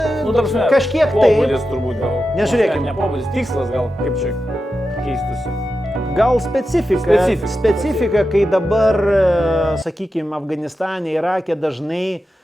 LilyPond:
<<
  \new Staff \with { instrumentName = "Soft synth lead" } { \time 4/4 \key fis \minor \tempo 4 = 122 a'4 b'8. cis''16 e''4 e''8. d''16 | e''4. r2 r8 | b'4 cis''8. d''16 fis''4 fis''8. e''16 | fis''4. r2 r8 |
a'4 b'8. cis''16 d''4. e''8 | }
  \new Staff \with { instrumentName = "Upright piano" } { \time 4/4 \key fis \minor << { <gis' cis''>8 r2. r8 | r4. b''8 a''8 gis''8 fis''8 e''8 | r1 | r1 |
r1 | } \\ { <cis' fis' a'>4 <cis' fis' a'>4 <cis' fis' a'>4 <cis' fis' a'>4 | <cis' fis' a'>4 <cis' fis' gis'>4 <cis' fis' gis'>4 <cis' fis' b'>4 | <d' fis' b'>4 <d' fis' gis' a'>4 <d' fis' d''>4 <d' fis' b'>4 | <d' fis' b'>4 <d' fis' b'>4 <d' fis' b'>4 <d' fis' a'>8 <d' fis' a'>8~ |
<d' fis' a'>8 r8 <d' fis' gis'>4 <d' fis' b'>4 <d' fis' gis'>4 | } >> }
  \new Staff \with { instrumentName = "Upright piano" } { \clef bass \time 4/4 \key fis \minor cis4. r2 r8 | cis4. r2 r8 | <b, fis>4. r2 r8 | <b, fis>4. r2 a,8~ |
a,4 r2 r8 a,8 | }
  \new Staff \with { instrumentName = "Fingered electric bass" } { \clef bass \time 4/4 \key fis \minor fis,,8 fis,,8. r16 fis,,8 fis,,8 fis,,8 fis,,8 fis,,8 | fis,,8 fis,,8. r16 fis,,8 fis,,8 fis,,8 fis,,8 fis,,8 | b,,8 b,,8. r16 b,,8 b,,8 b,,8 b,,8 b,,8 | b,,8 b,,8. r16 b,,8 b,,8 b,,8 b,,8 d,8~ |
d,8 d,8. r16 d,8 d,8 d,8 d,8 d,8 | }
>>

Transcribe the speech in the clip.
nu, tarsi, kažkiek tai. Pobūdis turbūt gal. Nežiūrėkim. Ne, ne pobūdis, tikslas gal kaip čia keistusi. Gal specifika, Specifika. specifika, kai dabar, sakykime, Afganistane, Irake dažnai